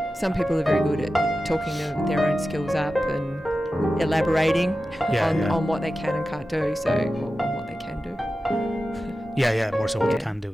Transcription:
0.00 0.67 A#2 medium
0.00 0.69 G#3 soft
0.00 0.71 A#3 soft
0.00 0.72 C#4 medium
0.00 0.72 C5 medium
0.00 0.39 C#5 medium
0.00 0.72 F5 medium
0.39 0.66 C#5 medium
0.66 3.71 F2 medium
0.66 1.94 D#3 medium
0.66 0.78 D#5 loud
0.70 3.77 G#3 medium
0.70 3.78 G4 medium
1.15 2.16 F5 loud
1.95 3.75 D#3 soft
1.95 3.78 G3 soft
1.95 3.78 F4 soft
2.17 2.67 D#5 loud
2.68 2.98 C#5 medium
2.95 3.51 C5 medium
3.45 4.21 A#4 medium
3.72 6.92 F2 medium
3.76 5.30 D#3 medium
3.76 6.91 G#3 soft
3.84 6.98 G4 medium
4.21 4.28 C5 medium
4.48 5.00 C#5 medium
5.01 6.06 F5 medium
5.31 6.93 D#3 soft
5.31 6.94 G3 soft
5.31 6.94 F4 soft
6.07 6.60 C5 medium
6.61 6.85 C#5 medium
6.86 10.00 A#2 soft
6.86 6.93 D5 medium
6.86 6.99 D#5 medium
6.93 8.49 G#3 soft
7.00 10.05 C#4 soft
7.39 8.18 F5 medium
8.19 8.26 G5 medium
8.45 9.72 F5 medium
8.50 10.02 G#3 soft
8.50 10.06 A#3 soft
9.72 10.03 C#5 medium
10.01 10.17 A#2 soft
10.01 10.17 G#3 soft
10.01 10.17 A#4 medium
10.07 10.17 C#4 medium

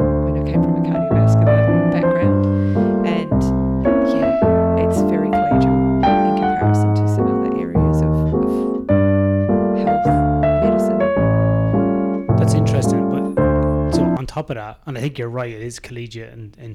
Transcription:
0.00 0.47 D2 medium
0.00 0.90 C5 medium
0.54 0.95 E3 soft
0.54 0.95 F3 soft
0.54 0.95 C4 soft
0.54 0.96 D4 soft
0.94 1.10 E5 medium
1.11 1.59 A1 medium
1.11 1.59 A2 medium
1.11 1.47 E5 medium
1.47 1.99 D5 medium
1.67 2.06 E3 soft
1.67 2.06 F3 soft
1.67 2.07 C4 soft
1.67 2.07 D4 soft
2.03 3.81 C5 medium
2.22 2.69 G2 medium
2.75 3.15 G3 soft
2.75 3.15 A3 soft
2.75 3.16 A#3 soft
2.75 3.16 F4 medium
3.31 3.79 C2 medium
3.85 4.25 A#3 soft
3.85 4.25 C4 soft
3.85 4.26 C#4 soft
3.85 4.26 E4 medium
3.85 4.21 C#5 medium
4.22 5.29 E5 medium
4.42 4.90 F2 medium
4.42 4.89 A3 medium
4.95 5.35 G3 soft
4.95 5.36 A3 soft
4.95 5.36 D4 soft
4.95 5.36 F4 soft
5.33 6.08 F5 medium
5.51 5.99 C2 medium
5.51 5.99 C3 medium
6.03 6.46 G3 medium
6.03 6.47 A3 soft
6.03 6.47 D4 soft
6.03 6.47 F4 medium
6.03 6.45 G5 medium
6.42 7.52 F#5 medium
6.61 7.11 G#2 medium
7.17 7.59 G#3 soft
7.17 7.59 A#3 soft
7.17 7.59 C4 soft
7.17 7.59 F#4 medium
7.75 8.25 D#2 medium
7.75 8.25 D#3 medium
8.32 8.73 G#3 soft
8.32 8.74 A#3 soft
8.32 8.74 C4 soft
8.32 8.74 F#4 soft
8.89 9.39 G2 medium
8.89 9.89 D5 medium
9.48 9.89 G3 soft
9.48 9.89 A3 soft
9.48 9.89 A#3 soft
9.48 9.89 F4 medium
9.87 10.03 F5 medium
10.05 10.54 D2 medium
10.05 10.54 D3 medium
10.05 10.45 F5 medium
10.43 11.00 E5 medium
10.61 11.01 G3 soft
10.61 11.01 A3 soft
10.61 11.01 A#3 soft
10.61 11.02 F4 soft
11.00 13.19 C#5 medium
11.17 11.65 A1 medium
11.73 12.13 G3 soft
11.73 12.13 A3 soft
11.73 12.13 C#4 soft
11.73 12.13 F4 soft
12.28 12.77 F1 medium
12.28 12.77 A2 medium
12.84 13.24 G3 soft
12.84 13.24 A3 soft
12.84 13.24 C#4 soft
12.84 13.24 F4 medium
13.37 13.86 D2 medium
13.37 14.17 C5 medium
13.93 14.17 F3 soft
13.93 14.17 C4 soft
13.93 14.17 D4 soft
13.93 14.17 E4 medium

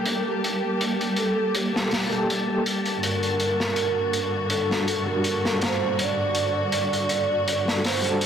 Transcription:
0.00 2.99 G3 medium
0.00 2.99 A#3 medium
0.00 8.26 A#3 medium
0.00 2.99 G4 medium
0.00 1.20 A#4 loud
0.00 8.26 A5 medium
0.05 closed hi-hat medium
0.44 closed hi-hat medium
0.81 closed hi-hat medium
1.01 closed hi-hat soft
1.16 1.55 A4 loud
1.16 closed hi-hat medium
1.55 2.25 G4 medium
1.55 closed hi-hat medium
1.73 1.88 A#3 medium
1.73 1.88 G4 medium
1.73 1.89 A4 medium
1.73 snare soft
1.91 snare medium
1.91 open hi-hat medium
2.10 2.43 A#3 medium
2.10 2.44 G4 medium
2.10 2.45 A4 medium
2.10 closed hi-hat soft
2.30 closed hi-hat medium
2.47 2.62 A#3 medium
2.47 2.62 G4 medium
2.47 2.63 A4 medium
2.66 closed hi-hat medium
2.86 closed hi-hat soft
3.03 8.26 G2 medium
3.03 8.26 D3 medium
3.03 8.26 F#4 medium
3.03 4.47 A#4 loud
3.03 closed hi-hat medium
3.23 closed hi-hat soft
3.40 closed hi-hat medium
3.60 snare soft
3.76 closed hi-hat medium
4.13 closed hi-hat medium
4.50 5.05 A4 medium
4.50 closed hi-hat medium
4.70 4.84 G3 medium
4.70 4.85 D4 medium
4.70 4.85 F#4 medium
4.70 4.86 A4 medium
4.70 snare soft
4.88 closed hi-hat medium
5.06 5.40 G3 medium
5.06 5.40 D4 medium
5.06 5.41 F#4 medium
5.06 5.59 A#4 medium
5.24 closed hi-hat medium
5.43 5.58 G3 medium
5.43 5.59 D4 medium
5.43 5.59 F#4 medium
5.43 5.60 A4 medium
5.43 snare soft
5.61 6.03 C5 loud
5.61 snare loud
5.61 closed hi-hat medium
5.99 7.85 D5 loud
5.99 closed hi-hat medium
6.35 closed hi-hat medium
6.72 closed hi-hat medium
6.93 closed hi-hat soft
7.09 closed hi-hat medium
7.48 closed hi-hat medium
7.65 7.80 G3 medium
7.65 7.81 D4 medium
7.65 7.81 F#4 medium
7.65 7.82 A4 medium
7.65 snare soft
7.84 8.26 C5 medium
7.84 snare soft
7.84 open hi-hat medium
8.02 8.26 G3 medium
8.02 8.26 D4 medium
8.02 8.26 F#4 medium
8.02 8.26 A4 medium
8.02 closed hi-hat soft
8.21 closed hi-hat medium

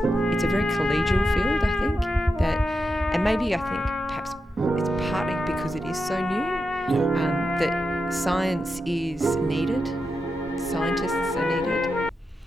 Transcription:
0.03 4.63 A#2 soft
0.03 4.63 F3 soft
0.03 4.63 G#3 soft
0.03 4.63 C#4 soft
0.03 4.63 C5 soft
0.07 1.99 G#4 medium
1.98 2.37 F4 medium
2.36 3.49 D#4 medium
3.50 4.42 C#4 medium
4.57 6.90 G#2 soft
4.57 6.91 D#3 soft
4.62 6.93 F#3 soft
4.62 6.95 B3 soft
4.62 5.76 D#4 medium
4.68 6.96 A#4 soft
5.82 7.00 F#4 medium
6.87 9.22 C#2 soft
6.87 9.20 C#3 soft
6.93 9.24 F3 soft
6.93 9.26 D#4 soft
6.99 8.88 F4 medium
6.99 9.27 B4 soft
9.20 12.09 F#2 soft
9.20 12.09 C#3 soft
9.20 12.09 F#3 medium
9.20 12.09 G#3 soft
9.20 12.09 C#4 medium
9.20 12.09 F4 medium
9.20 12.09 F4 soft
9.20 12.09 G#4 medium
9.20 12.09 A#4 medium
9.26 12.09 A#4 soft
10.78 11.05 G#4 medium
11.04 11.37 A#4 medium
11.35 11.65 B4 medium
11.64 11.94 C5 medium
11.92 12.09 A#4 medium

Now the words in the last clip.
it's a very collegial field. I think that, and maybe I think perhaps it's partly because it is so new yeah um, that science is needed, scientists are needed,